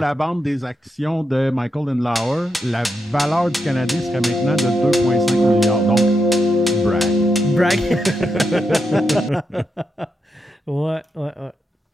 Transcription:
1.98 G#3 F4 C5 F5
2.16 closed hi-hat
2.55 closed hi-hat
2.85 closed hi-hat
3.20 closed hi-hat
3.55 closed hi-hat
3.89 closed hi-hat
4.24 closed hi-hat
4.58 closed hi-hat
4.93 closed hi-hat
5.28 closed hi-hat
5.63 closed hi-hat
5.97 closed hi-hat
6.32 closed hi-hat
6.67 closed hi-hat
7.01 closed hi-hat
7.36 closed hi-hat
7.53 A#3 D#4 C#5 F#5
7.70 closed hi-hat
8.05 closed hi-hat
8.40 closed hi-hat
8.75 closed hi-hat
9.09 closed hi-hat

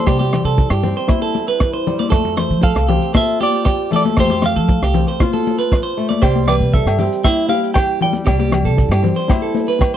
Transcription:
Already playing: C4 E4 C5
0.06 C3 G3 G4, kick, cross-stick, closed hi-hat
0.19 G4, high conga
0.33 cross-stick, closed hi-hat, low conga
0.45 C3 A4, closed hi-hat
0.58 E3, kick, closed hi-hat
0.70 G2 G4, cross-stick
0.83 C4, closed hi-hat, low conga
0.96 C5, closed hi-hat
1.07 E4, muted nylon-string guitar stroke, kick, cross-stick, closed hi-hat, high conga
1.22 A4
1.34 closed hi-hat, high conga
1.48 B4, closed hi-hat
1.60 E3, kick, cross-stick, closed hi-hat
1.73 C5
1.87 G3, closed hi-hat, low conga
1.99 D5, closed hi-hat, high conga
2.10 F2 A3 A4, kick, cross-stick, closed hi-hat
2.25 high conga
2.37 C5, cross-stick, closed hi-hat, low conga
2.50 F3, closed hi-hat
2.61 F3 A4 F5, kick, closed hi-hat
2.75 C2, cross-stick
2.88 C4 G4, closed hi-hat, low conga
3.02 closed hi-hat
3.14 C3 F4 A4 E5, kick, cross-stick, closed hi-hat, high conga
3.40 G4 D5, closed hi-hat, high conga
3.53 closed hi-hat
3.65 F3 G4, kick, cross-stick, closed hi-hat
3.91 A3 A4, closed hi-hat, low conga
3.96 D5
4.05 closed hi-hat, high conga
4.17 F2 A3 G4 C5, kick, cross-stick, closed hi-hat, low conga
4.30 G4, high conga
4.42 F5, cross-stick, closed hi-hat, low conga
4.55 F3 A4, closed hi-hat
4.68 F3, kick, closed hi-hat
4.82 C2 G4, cross-stick
4.94 C4, closed hi-hat, low conga
5.07 C5, closed hi-hat
5.20 C3 F4, kick, cross-stick, closed hi-hat, high conga
5.33 A4, high conga
5.47 closed hi-hat, high conga
5.59 B4, closed hi-hat
5.72 F3, kick, cross-stick, closed hi-hat
5.83 C5
5.97 A3, closed hi-hat
6.09 D5, closed hi-hat, high conga
6.22 C2 C3 G3 G4 C5, kick, cross-stick, closed hi-hat, low agogo
6.36 high conga
6.48 B4 D5, cross-stick, closed hi-hat, low conga, low agogo
6.60 C3, closed hi-hat
6.73 E3 A4 E5, kick, closed hi-hat
6.86 G2, cross-stick, low agogo
6.99 C4 G4, closed hi-hat, low conga
7.12 closed hi-hat
7.24 G2 E4 E5, kick, cross-stick, closed hi-hat, high conga, low agogo
7.49 G4 F5, closed hi-hat, high conga
7.63 closed hi-hat
7.74 E3 G4 G5, kick, cross-stick, closed hi-hat, low agogo
8.01 G3 G5, closed hi-hat, low conga
8.13 closed hi-hat, high conga
8.26 C2 C3 G3 G4, kick, cross-stick, closed hi-hat, low agogo
8.39 G4, high conga
8.52 cross-stick, closed hi-hat, low conga, low agogo
8.65 C3 A4, closed hi-hat
8.77 E3, kick, closed hi-hat
8.89 G2 G4, cross-stick, low agogo
9.02 C4, closed hi-hat, low conga
9.16 C5, closed hi-hat
9.28 G2 E4, kick, cross-stick, closed hi-hat, high conga, low agogo
9.42 A4
9.55 closed hi-hat, high conga
9.68 B4, closed hi-hat
9.79 E3, kick, cross-stick, closed hi-hat, low agogo

